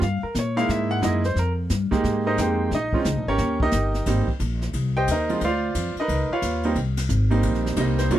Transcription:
0.01 G2 F5, brush sweep, kick, snare
0.23 A#4, muted upright bass stroke
0.35 A#2, kick, snare, hi-hat pedal
0.39 C#5
0.57 G#3 A#3 D#4 E4 F5, snare
0.69 G#2 E5, brush sweep, kick, snare
0.91 F#5
1.02 F#2 G#3 A#3 D#4 E4 D#5, kick, snare, hi-hat pedal
1.24 C5, snare
1.36 F2 A#4, brush sweep, kick, snare
1.70 G2, kick, snare, hi-hat pedal
1.91 G#3 A#3 D#4 G4, muted upright bass stroke, kick, snare
2.04 G#2, brush sweep, kick, snare
2.27 D#4 A#4 C5 D#5
2.37 F2 G#3 A#3 C4 D#4 G#4 C5 G5, kick, snare, hi-hat pedal
2.42 G4
2.71 A#1 D#5, brush sweep, kick, snare
2.76 D#4
2.93 G#3 C4 C#4 F4, kick
3.05 C#2, kick, snare, hi-hat pedal
3.16 A#1
3.27 G#1 C#4 G4 A#4 C#5
3.38 D#2, brush sweep, kick, snare
3.60 D#4 G4 A#4 D#5, kick
3.71 G1, kick, snare, hi-hat pedal
3.94 snare
4.06 G#1 G3 A#3 C4 D#4, kick, snare, ride
4.28 kick
4.40 A#1, kick, hi-hat pedal, ride
4.62 snare
4.73 C2, kick, ride
4.97 G4 C5 D#5 G5
5.08 D#2 A#4 D#5, kick, hi-hat pedal, ride
5.12 D#4 C5
5.29 F3 G#3 C4 F4, ride
5.41 D2 F5, kick, ride
5.45 F4 C5 D5
5.75 F2, kick, hi-hat pedal, ride
5.96 muted upright bass stroke, ride
6.00 D#4 A#4 B4 D#5
6.08 C#2, kick, ride
6.30 F4 B4 C#5 F5, muted upright bass stroke
6.42 D#2, kick, hi-hat pedal, ride
6.63 G3 A#3 C4 D#4, ride
6.75 C2, kick, ride
6.97 snare, ride
7.09 G#1, kick, hi-hat pedal
7.30 G3 A#3 C4 D#4, ride
7.43 A#1, kick, ride
7.54 snare
7.66 snare
7.76 C2 G3 A#3 C4 D#4, kick, hi-hat pedal, ride
7.80 D#5
7.98 C5, snare, ride
8.10 D#2 F#3 A#3 C#4 F4, kick, ride
8.14 C#5

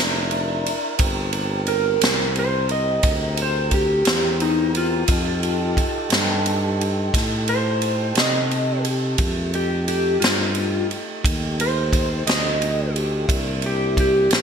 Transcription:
Already playing: F1 D4 E4 A#4
0.31 ride
0.66 ride
0.98 G1 C4 G4 A#4, kick, ride
1.33 ride
1.67 A#4, ride
2.01 C2, snare, ride
2.36 C5, ride
2.69 D#5, ride
3.03 D2, kick, ride
3.37 ride
3.42 C5
3.71 G4, kick, ride
4.05 E2, snare, ride
4.40 D#4, ride
4.75 F4, ride
5.08 F2 D#4 G4, kick, ride
5.12 A4
5.43 ride
5.77 kick, ride
6.10 G2, snare, ride
6.46 ride
6.81 ride
7.14 A2, kick, snare, ride
7.48 C5, ride
7.82 ride
8.15 C3 D#5, snare, ride
8.51 ride
8.85 G4, ride
9.18 F2 G#3 A#3 E4, kick, ride
9.54 A3 D#4 G4, ride
9.88 G4, ride
10.20 G2 F4, ride
10.24 snare
10.55 ride
10.91 ride
11.24 D#2, kick, ride
11.60 C5, ride
11.93 kick, ride
12.26 D2 D#5, snare, ride
12.62 ride
12.94 G4, ride
13.27 C2 A#3 D4 E4, kick, ride
13.62 ride
13.66 G4
13.97 G4, kick, ride
14.31 A#1 G4, snare, ride

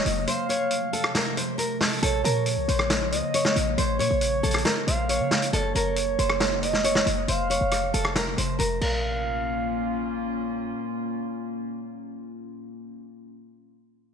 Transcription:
Already playing: C#3 F#3 A#3 D#5
0.06 F1, closed hi-hat
0.27 C3 F3 A3 C5 F5, closed hi-hat
0.49 C#5, closed hi-hat
0.71 closed hi-hat
0.93 A4, closed hi-hat
1.04 cross-stick
1.15 A#4, snare, closed hi-hat
1.37 C5, closed hi-hat
1.58 A#4, closed hi-hat
1.81 A4, snare, open hi-hat
2.03 A#1 C#3 A#3 A4 C#5, closed hi-hat
2.24 A#2 A#4, closed hi-hat
2.46 closed hi-hat
2.57 C#2
2.68 A#1 C5, closed hi-hat
2.79 cross-stick
2.90 snare, closed hi-hat
3.12 C#2 D#5, closed hi-hat
3.34 C#5, closed hi-hat
3.45 snare
3.56 A#1, closed hi-hat
3.78 A#1 C5 C#5, closed hi-hat
3.99 A#2 C#5, closed hi-hat
4.11 A#1
4.21 closed hi-hat
4.43 A#1 A4, closed hi-hat
4.51 cross-stick, closed hi-hat
4.58 closed hi-hat
4.65 A#4, snare, closed hi-hat
4.87 A#1 C5 F5, closed hi-hat
5.09 C#5, closed hi-hat
5.20 C#3
5.31 snare, closed hi-hat
5.42 closed hi-hat
5.53 F#1 C#3 F#3 A4 C#5, closed hi-hat
5.75 F#1 A#4, closed hi-hat
5.96 closed hi-hat
6.19 F#1 C5, closed hi-hat
6.30 cross-stick
6.40 snare, closed hi-hat
6.62 D#5, closed hi-hat
6.73 snare
6.84 C#5, closed hi-hat
6.95 snare
7.06 F#1, closed hi-hat
7.28 F1 C3 F3 A3 C5 F5, closed hi-hat
7.50 C#5, closed hi-hat
7.61 F1
7.71 cross-stick, closed hi-hat
7.94 F1 A4, closed hi-hat
8.05 cross-stick
8.15 A#4, snare, closed hi-hat
8.38 F1 C5, closed hi-hat
8.59 F1 A#4, closed hi-hat
8.81 A#1 A#2 A#3 C#4 F4 A#4 F5, crash

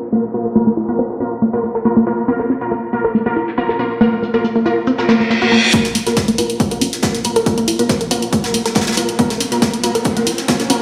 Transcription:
Already playing: downlifter
0.02 snare
0.12 A#3 F4 A#4
0.24 snare
0.34 A#3 F4 A#4, closed hi-hat
0.45 A#4
0.55 A#3 F4 A#4, closed hi-hat
0.67 A#3
0.77 F4, closed hi-hat
0.88 A#3 F4 A#4
0.99 C4, closed hi-hat
1.10 A#4, closed hi-hat
1.20 A#3 C#4 F4 A#4, closed hi-hat
1.41 A#3, closed hi-hat
1.53 A#3 F4 A#4, snare
1.64 A#3, closed hi-hat
1.75 A#4, snare
1.85 A#3 F4 A#4, closed hi-hat
1.97 A#3
2.06 A#3 F4 A#4, snare, closed hi-hat
2.28 A#3 C4 F4 A#4, closed hi-hat
2.40 A#4, snare
2.50 C#4, snare, closed hi-hat
2.61 A#3 F4 A#4, snare
2.71 A#3, closed hi-hat
2.93 A#3 F4 A#4, closed hi-hat
3.05 A#4, closed hi-hat
3.15 A#3, closed hi-hat
3.26 A#3 F4 A#4, closed hi-hat
3.36 F4, closed hi-hat
3.48 snare
3.57 A#3 C4 F4 A#4, closed hi-hat
3.69 A#4, snare
3.79 A#3 C#4 F4 A#4, closed hi-hat
4.01 A#3 F4 A#4, closed hi-hat
4.23 A#3, closed hi-hat
4.34 A#3 F4 A#4
4.44 A#3, closed hi-hat
4.55 A#3, closed hi-hat
4.66 A#3 F4 A#4, closed hi-hat
4.87 C4, closed hi-hat, reverse cymbal
4.98 A#3 F4 A#4, snare
5.09 A#3 F4 A#4, snare, closed hi-hat
5.20 A#3, snare
5.30 A#3, snare, closed hi-hat
5.42 A#3 F4 F#4 A#4
5.52 A#3, snare, closed hi-hat
5.73 A#3 F4 A#4, kick, closed hi-hat, riser
5.85 snare, closed hi-hat
5.95 A#3, snare, closed hi-hat, open hi-hat
6.07 A#3 F4 A#4, snare, closed hi-hat
6.17 A#3, kick, snare, closed hi-hat
6.28 A#3, closed hi-hat
6.38 A#3 F4 A#4, closed hi-hat, open hi-hat
6.50 closed hi-hat
6.60 C4, kick, closed hi-hat
6.71 A#3 F4 A#4, closed hi-hat
6.81 C#4, closed hi-hat, open hi-hat
6.93 snare, closed hi-hat
7.03 A#3 F4 A#4, kick, snare, closed hi-hat
7.14 snare, closed hi-hat
7.24 A#3 F4 A#4, closed hi-hat, open hi-hat
7.36 A#4, closed hi-hat
7.46 A#3 F4 A#4, kick, closed hi-hat
7.58 A#3, closed hi-hat
7.68 F4, closed hi-hat, open hi-hat
7.79 A#3 F4 A#4, closed hi-hat
7.89 C4, kick, snare, closed hi-hat
8.00 A#4, closed hi-hat
8.11 A#3 C#4 F4 A#4, closed hi-hat, open hi-hat
8.22 closed hi-hat
8.32 A#3, kick, closed hi-hat
8.44 A#3 F4 A#4, snare, closed hi-hat
8.54 A#3, closed hi-hat, open hi-hat
8.65 A#4, snare, closed hi-hat
8.75 A#3 F4 A#4, kick, snare, closed hi-hat
8.81 snare, closed hi-hat
8.87 A#3, snare, closed hi-hat
8.92 snare, closed hi-hat
8.97 A#3 F4 A#4, closed hi-hat, open hi-hat
9.09 closed hi-hat
9.19 A#3 C4 F4 A#4, kick, closed hi-hat
9.30 A#4, snare, closed hi-hat
9.40 C#4, snare, closed hi-hat, open hi-hat
9.52 A#3 F4 A#4, snare, closed hi-hat
9.62 A#3, kick, snare, closed hi-hat
9.74 closed hi-hat
9.84 A#3 F4 A#4, closed hi-hat, open hi-hat
9.95 A#4, closed hi-hat
10.04 A#3, kick, closed hi-hat
10.17 A#3 F4 A#4, closed hi-hat
10.27 F4, closed hi-hat, open hi-hat
10.38 snare, closed hi-hat
10.48 A#3 C4 F4 A#4, kick, snare, closed hi-hat
10.60 A#4, snare, closed hi-hat
10.70 A#3 C#4 F4 A#4, closed hi-hat, open hi-hat

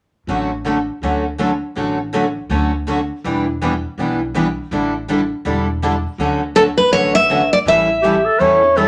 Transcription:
0.27 A1 D3 F#3 A3 C#4 F#4 A4
0.65 D3 F#3 A3 C#4 F#4 A4
1.02 D2 D3 F#3 A3 C#4 F#4 A4
1.39 D3 F#3 A3 C#4 F#4 A4
1.75 A1 D3 F#3 A3 C#4 F#4 A4
2.13 D3 F#3 A3 C#4 F#4 A4
2.50 D2 D3 F#3 A3 C#4 F#4 A4
2.88 D3 F#3 A3 C#4 F#4 A4
3.24 E1 E3 G3 B3 D4 E4 G4 B4
3.61 E3 G3 B3 D4 E4 G4 B4
3.98 B1 E3 G3 B3 D4 E4 G4 B4
4.34 E3 G3 B3 D4 E4 G4 B4
4.71 A1 D3 G3 D4 E4 A4
5.09 D3 G3 D4 E4 A4
5.45 E1 D3 G3 D4 E4 A4
5.83 D3 G3 D4 E4 A4
6.18 D2 D3 F#3 A3 C#4 F#4 A4
6.56 D3 F#3 A3 C#4 F#4 A4
6.78 B4
6.91 A1 D3 F#3 A3 C#4 F#4 A4 C#5
7.14 A3 C#4 F#4 E5
7.29 D3 F#3 A3 C#4 F#4 A4
7.53 D5
7.65 A1 E3 G3 C#4 E4 A4 E5
8.02 E3 G3 C#4 E4 G4 A4
8.25 A4
8.39 E2 E3 G3 C#4 E4 A4 C#5
8.62 C#4 E4 A4
8.76 E3 G3 C#4 E4 A4

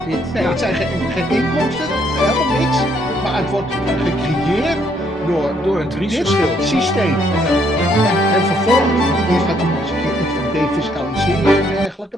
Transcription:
0.11 E1 E2 A3 C4 E4 E5
0.41 A3 C4 C5
0.55 D4 D5
0.70 E1 E2 A3 C4 E4 E5
0.99 A3 C4
1.15 F#4 F#5
1.30 E1 E2 G3 C4 G4 G5
1.59 G3 C4 A4 A5
1.74 B4 B5
1.88 D2 F#3 D4 C5 C6
2.19 F#3 D4 D5 D6
2.34 B4 B5
2.49 C2 C3 A3 D4 A4 A5
2.79 A3 D4 G4 G5
2.94 F#4 F#5
3.09 C2 C3 A3 D4
3.39 A3 D4
3.69 B1 B2 G3 D4 G4 G5
3.86 E4 E5
4.01 D4 D5
4.17 F#4 F#5
4.32 E1 E2 G3 D4 G4 G5
4.65 E4 E5
4.81 D4 D5
4.97 D2 F#3 A3 D4 A4
6.26 G2 G3 G4 G5
6.42 E2 E3 E4 E5
6.58 D2 D3 D4 D5
6.73 F#2 F#3 F#4 F#5
6.88 G2 G3 G4 G5
7.18 F#2 F#3 F#4 F#5
7.33 E2 E3 E4 E5
7.48 D2 D3 D4 D5
7.77 F2 F3 F4 F5
7.93 A2 A3 A4 A5
8.07 G2 G3 G4 G5
8.67 E2 A3 B3 C#4 G4 A4 B5
8.82 G3 A3 E4 G4
8.97 A3 C#4 G4 A4 A5
9.12 G3 A3 E4 G4 G5
9.27 F#3 A3 C#4 G4 A4 F#5
9.43 G3 A3 E4 G4
9.58 E3 A3 C#4 G4 A4 E5
9.73 C#3 G3 A3 E4 G4 C#5
9.89 D2 D3 B3 D4 B4 D5
10.05 G3 B3 G4 D5
10.21 B3 D4 B4
10.36 G3 B3 G4 D5
10.52 D4 A4
10.68 F#4 D5
10.83 A3 A4
10.99 C4 F#4 D5
11.14 G1 G3 G5
11.31 E3 E5
11.45 D3 G3 D4 G4 B4 D5
11.62 F#3 F#5
11.77 D2 G3 G5

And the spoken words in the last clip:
Dit, Nee, ja. het zijn geen, geen inkomsten, het is helemaal niks. Maar het wordt gecreëerd door Door een triestverschil. dit systeem. Ja. En, en vervolgens, want eerst had je nog eens een keer iets van defiscaliseren en dergelijke.